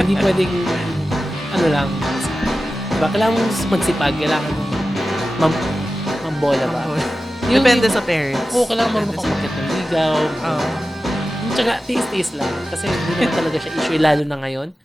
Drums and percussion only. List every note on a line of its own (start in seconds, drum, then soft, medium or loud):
0.21 kick loud
0.21 snare loud
0.21 open hi-hat medium
0.44 kick medium
0.66 snare loud
0.66 open hi-hat medium
1.11 kick loud
1.11 snare loud
1.11 open hi-hat medium
1.56 snare loud
1.56 open hi-hat medium
1.79 kick medium
2.01 kick loud
2.01 snare loud
2.01 crash loud
2.24 kick medium
2.45 snare loud
2.45 open hi-hat medium
2.45 tambourine loud
2.90 kick loud
2.90 snare loud
2.90 open hi-hat medium
3.36 snare loud
3.36 open hi-hat medium
3.36 tambourine medium
3.59 kick medium
3.81 kick loud
3.81 snare loud
3.81 open hi-hat medium
4.04 kick medium
4.26 snare loud
4.26 open hi-hat medium
4.26 tambourine medium
4.50 kick medium
4.71 kick loud
4.71 snare medium
4.95 snare medium
5.06 snare medium
5.17 snare medium
5.17 tambourine medium
5.39 snare loud
5.50 snare medium
5.61 kick loud
5.61 snare loud
5.61 open hi-hat medium
5.61 tambourine soft
5.87 tambourine medium
5.98 tambourine soft
6.06 snare loud
6.06 open hi-hat medium
6.06 tambourine medium
6.31 tambourine soft
6.42 tambourine medium
6.52 snare loud
6.52 open hi-hat medium
6.75 tambourine medium
6.97 snare loud
6.97 open hi-hat medium
6.97 tambourine medium
7.21 tambourine medium
7.33 tambourine soft
7.42 kick loud
7.42 snare loud
7.42 open hi-hat medium
7.67 tambourine medium
7.88 snare loud
7.88 open hi-hat medium
7.88 tambourine medium
8.12 tambourine soft
8.23 tambourine medium
8.33 snare loud
8.33 open hi-hat medium
8.57 tambourine medium
8.78 snare loud
8.78 open hi-hat medium
8.78 tambourine medium
9.02 tambourine medium
9.15 tambourine soft
9.23 kick loud
9.23 snare loud
9.23 crash loud
9.47 tambourine medium
9.69 snare loud
9.69 open hi-hat medium
9.69 tambourine loud
9.92 tambourine soft
10.03 tambourine medium
10.13 snare loud
10.13 open hi-hat medium
10.13 tambourine soft
10.37 tambourine medium
10.58 snare loud
10.58 open hi-hat medium
10.58 tambourine loud
10.82 tambourine medium
10.93 tambourine soft
11.04 kick loud
11.04 snare loud
11.04 open hi-hat medium
11.27 tambourine medium
11.50 snare loud
11.50 open hi-hat medium
11.50 tambourine loud
11.62 tambourine soft
11.83 tambourine medium
11.95 snare loud
11.95 open hi-hat medium
11.95 tambourine soft
12.08 tambourine soft
12.18 tambourine medium
12.30 tambourine soft
12.41 snare loud
12.41 open hi-hat medium
12.41 tambourine loud
12.64 tambourine medium
12.86 kick loud
12.86 snare loud
12.86 crash loud
12.86 tambourine soft
13.11 tambourine medium
13.31 snare loud
13.31 open hi-hat medium
13.31 tambourine loud
13.57 tambourine soft
13.68 tambourine medium
13.77 snare loud
13.77 open hi-hat medium
13.77 tambourine soft
14.01 tambourine medium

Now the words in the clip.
Hindi pwedeng ano lang, kasi, 'di ba? Kailangan mong magsipag, kailangan mong mam, mambola ba? Mambol. Yung- Depende sa parents. Oo, kailangan marunong kang ng ligaw, marunong Oo. kang yung tsaga, tiis-tiis lang. Kasi hindi naman talaga siya issue, eh, lalo na ngayon.